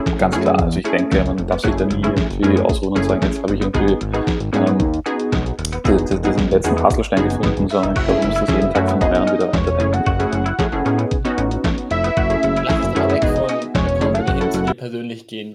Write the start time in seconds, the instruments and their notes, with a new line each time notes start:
Already playing: analog polysynth A3 C#4 E4 G#4
0.06 muted clean electric guitar stroke, kick, snare, closed hi-hat
0.20 analog synth bass F#1, closed hi-hat
0.32 analog synth bass F#2, analog polysynth A3 C#4 E4 G#4, clean electric guitar C#4, closed hi-hat
0.46 clean electric guitar B3, closed hi-hat
0.59 analog synth bass E2, kick, closed hi-hat
0.72 closed hi-hat
0.84 analog polysynth A3 C#4 E4 G#4, clean electric guitar C#4, closed hi-hat
0.98 closed hi-hat
1.11 analog synth bass C#2, clean electric guitar A3, kick, snare, closed hi-hat
1.26 closed hi-hat
1.38 analog synth bass F1, muted clean electric guitar stroke, closed hi-hat
1.51 clean electric guitar B3, closed hi-hat
1.64 analog synth bass F#1, analog polysynth A3 C#4 E4 G#4, clean electric guitar F#4, kick, closed hi-hat
1.78 closed hi-hat
1.91 analog synth bass F#1, muted clean electric guitar stroke, closed hi-hat
2.03 analog polysynth A3 C#4 E4 G#4, clean electric guitar E4, closed hi-hat
2.17 muted clean electric guitar stroke, kick, snare, closed hi-hat
2.30 analog synth bass F#1, closed hi-hat
2.43 analog synth bass F#2, analog polysynth A3 C#4 E4 G#4, clean electric guitar C#4, closed hi-hat
2.56 clean electric guitar B3, closed hi-hat
2.69 kick, closed hi-hat
2.83 closed hi-hat
2.95 analog synth bass F#1, analog polysynth A3 C#4 E4 G#4, clean electric guitar C#4, closed hi-hat
3.09 closed hi-hat
3.22 clean electric guitar A3, kick, snare, closed hi-hat
3.36 closed hi-hat
3.48 analog synth bass G1, muted clean electric guitar stroke, closed hi-hat
3.61 clean electric guitar B3, closed hi-hat
3.74 analog synth bass G#1, clean electric guitar G#3, analog polysynth B3 D#4 F#4 G#4, kick, closed hi-hat
3.88 closed hi-hat
4.01 analog synth bass G#1, muted clean electric guitar stroke, closed hi-hat
4.13 analog polysynth B3 D#4 F#4 G#4, clean electric guitar D#4, closed hi-hat
4.27 muted clean electric guitar stroke, kick, snare, closed hi-hat
4.40 analog synth bass G#1, closed hi-hat
4.52 analog synth bass G#2, analog polysynth B3 D#4 F#4 G#4, clean electric guitar C#4, closed hi-hat
4.66 clean electric guitar B3, closed hi-hat
4.80 analog synth bass D#2, kick, closed hi-hat
4.94 closed hi-hat
5.06 analog polysynth B3 D#4 F#4 G#4, clean electric guitar C#4, closed hi-hat
5.20 closed hi-hat
5.32 analog synth bass B1, clean electric guitar G#3, kick, snare, closed hi-hat
5.46 closed hi-hat
5.59 analog synth bass D#1, muted clean electric guitar stroke, closed hi-hat
5.73 clean electric guitar B3, closed hi-hat
5.84 analog synth bass E1, analog polysynth B3 D#4 F#4 G#4, clean electric guitar E4, kick, closed hi-hat
5.99 closed hi-hat
6.11 analog synth bass E1, muted clean electric guitar stroke, closed hi-hat
6.24 analog polysynth B3 D#4 F#4 G#4, clean electric guitar D#4, closed hi-hat
6.38 muted clean electric guitar stroke, kick, snare, closed hi-hat
6.51 analog synth bass E1, closed hi-hat
6.64 analog synth bass E2, analog polysynth B3 D#4 F#4 G#4, clean electric guitar C#4, closed hi-hat
6.77 clean electric guitar B3, closed hi-hat
6.90 kick, closed hi-hat
7.04 closed hi-hat
7.17 analog synth bass F#1, analog polysynth B3 D#4 F#4 G#4, clean electric guitar C#4, closed hi-hat
7.30 closed hi-hat
7.43 analog synth bass G#1, clean electric guitar B3, kick, snare, closed hi-hat
7.57 analog synth bass E1, closed hi-hat
7.70 analog synth lead E5, muted clean electric guitar stroke, open hi-hat
7.83 analog synth bass E1, clean electric guitar D#4, closed hi-hat
7.96 analog synth bass F#1, clean electric guitar F#4, kick, closed hi-hat, crash
8.08 analog polysynth A3 C#4 E4 G#4, closed hi-hat
8.22 analog synth bass F#1, muted clean electric guitar stroke, closed hi-hat
8.35 clean electric guitar E4, closed hi-hat
8.48 analog polysynth A3 C#4 E4 G#4, muted clean electric guitar stroke, kick, snare, closed hi-hat
8.62 analog synth bass F#1, closed hi-hat
8.75 analog synth bass F#2, analog polysynth A3 C#4 E4 F#4, clean electric guitar C#4, closed hi-hat
8.88 clean electric guitar B3, closed hi-hat
9.01 analog synth bass E1, analog polysynth B3 D#4 F#4 G#4, analog synth lead D#5, kick, closed hi-hat
9.15 closed hi-hat
9.27 clean electric guitar C#4, closed hi-hat
9.41 closed hi-hat
9.54 analog synth bass E1, clean electric guitar G#3, analog synth lead C#5, kick, snare, closed hi-hat
9.67 closed hi-hat
9.80 analog synth bass F#1, analog polysynth A3 C#4 E4 G#4, muted clean electric guitar stroke, closed hi-hat
9.93 clean electric guitar A3, analog synth lead F#5, closed hi-hat
10.06 analog synth bass F#1, clean electric guitar F#4, kick, closed hi-hat
10.19 analog polysynth A3 C#4 E4 G#4, closed hi-hat
10.33 analog synth bass F#1, muted clean electric guitar stroke, closed hi-hat
10.46 clean electric guitar E4, closed hi-hat
10.59 analog polysynth A3 C#4 E4 G#4, muted clean electric guitar stroke, kick, snare, closed hi-hat
10.72 analog synth bass F#1, analog polysynth A3 C#4 E4 G#4, closed hi-hat
10.85 analog synth bass A2, analog polysynth B3 C#4 D#4 G#4, clean electric guitar C#4, closed hi-hat
10.98 clean electric guitar B3, closed hi-hat
11.11 kick, closed hi-hat
11.25 analog polysynth B3 C#4 D#4 F#4, closed hi-hat
11.38 analog synth bass A1, clean electric guitar C#4, closed hi-hat
11.51 closed hi-hat
11.64 clean electric guitar A3, kick, snare, closed hi-hat
11.78 closed hi-hat
11.91 analog synth bass F1, analog synth lead E5, muted clean electric guitar stroke, closed hi-hat
12.04 clean electric guitar B3, closed hi-hat
12.17 analog synth bass F#1, clean electric guitar F#4, kick, closed hi-hat
12.30 analog polysynth A3 C#4 E4 G#4, closed hi-hat
12.43 analog synth bass F#1, muted clean electric guitar stroke, closed hi-hat
12.56 clean electric guitar E4, closed hi-hat
12.69 analog polysynth A3 C#4 E4 G#4, muted clean electric guitar stroke, kick, snare, closed hi-hat
12.83 analog synth bass F#1, closed hi-hat
12.95 analog synth bass F#2, analog polysynth A3 C#4 E4 G#4, clean electric guitar C#4, closed hi-hat
13.10 clean electric guitar B3, closed hi-hat
13.22 analog synth bass E1, analog polysynth B3 D#4 F#4 G#4, analog synth lead D#5, kick, closed hi-hat
13.36 closed hi-hat
13.48 clean electric guitar C#4, analog synth lead D#5, closed hi-hat
13.62 closed hi-hat
13.75 analog synth bass E1, clean electric guitar G#3, analog synth lead C#5, kick, snare, closed hi-hat
13.89 closed hi-hat
14.01 analog synth bass F#1, analog polysynth A3 C#4 E4 G#4, muted clean electric guitar stroke, closed hi-hat
14.14 clean electric guitar A3, analog synth lead F#5, closed hi-hat
14.27 analog synth bass F#1, clean electric guitar F#4, kick, closed hi-hat
14.40 analog polysynth A3 C#4 E4 A4, closed hi-hat
14.54 analog synth bass F#1, muted clean electric guitar stroke, closed hi-hat
14.67 clean electric guitar E4, closed hi-hat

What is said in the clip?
Ganz klar. Also ich denke, man darf sich da nie irgendwie ausruhen und sagen, jetzt habe ich irgendwie ähm, den letzten Puzzlestein gefunden, sondern ich glaube, man muss das jeden Tag von neu an wieder weiterdenken. Mhm. Lass uns doch mal weg von der Company hin zu dir persönlich gehen.